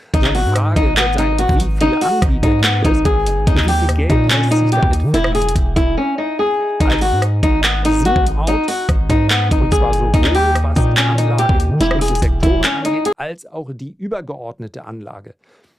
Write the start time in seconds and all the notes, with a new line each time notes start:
0.14 G#1 D#4, kick, closed hi-hat
0.24 clap
0.35 F#4, open hi-hat
0.45 G#2
0.55 cross-stick, closed hi-hat
0.76 G#1 D#4, kick, closed hi-hat
0.97 B3, clap, closed hi-hat
1.18 D#4, closed hi-hat
1.39 F#4, closed hi-hat
1.49 G#1, kick
1.60 closed hi-hat
1.81 D#4, closed hi-hat
2.01 F#4, open hi-hat
2.22 G#1, kick, cross-stick, closed hi-hat
2.43 G#2 D#4, kick, closed hi-hat
2.64 B3, clap, closed hi-hat
2.85 G#1 D#4, kick, closed hi-hat
3.05 G#1 G#4, kick, closed hi-hat
3.26 F#1, closed hi-hat
3.37 G#1
3.47 D#2 D#4, kick, closed hi-hat
3.57 clap
3.68 G4, open hi-hat
3.89 cross-stick, closed hi-hat
4.10 A#2 D#4, kick, closed hi-hat
4.30 C#4, clap, closed hi-hat
4.51 D#4, closed hi-hat
4.72 G4, closed hi-hat
4.83 D#2, kick
4.93 closed hi-hat
5.03 D#3
5.14 E1 E4, closed hi-hat
5.24 cross-stick
5.35 G#4, closed hi-hat, open hi-hat
5.42 closed hi-hat
5.49 closed hi-hat
5.56 E1, kick, closed hi-hat
5.76 E1 E4, kick, closed hi-hat
5.97 C#4
6.18 D#4
6.39 G#4
6.80 G#1 D#4, kick, closed hi-hat
6.91 clap
7.01 F#4, open hi-hat
7.12 G#2
7.22 cross-stick, closed hi-hat
7.43 G#1 D#4, kick, closed hi-hat
7.64 B3, clap, closed hi-hat
7.85 D#4, closed hi-hat
8.05 F#4, closed hi-hat
8.16 G#1, kick
8.27 closed hi-hat
8.47 D#4, closed hi-hat
8.68 F#4, open hi-hat
8.89 G#1, kick, cross-stick, closed hi-hat
9.10 G#2 D#4, kick, closed hi-hat
9.30 B3, clap, closed hi-hat
9.51 G#1 D#4, kick, closed hi-hat
9.72 G#1 G#4, kick, closed hi-hat
9.93 F#1, closed hi-hat
10.03 G#1
10.14 D#2 D#4, kick, closed hi-hat
10.24 clap
10.35 G4, open hi-hat
10.55 cross-stick, closed hi-hat
10.76 A#2 D#4, kick, closed hi-hat
10.97 C#4, clap, closed hi-hat
11.18 D#4, closed hi-hat
11.38 G4, closed hi-hat
11.49 D#2, kick
11.60 closed hi-hat
11.70 D#3
11.80 E1 E4, closed hi-hat
11.91 cross-stick
12.01 G#4, closed hi-hat, open hi-hat
12.08 closed hi-hat
12.15 closed hi-hat
12.22 E1, kick, closed hi-hat
12.43 E1 E4, kick, closed hi-hat
12.64 C#4, clap, closed hi-hat
12.85 D#4, closed hi-hat
13.05 G#4, closed hi-hat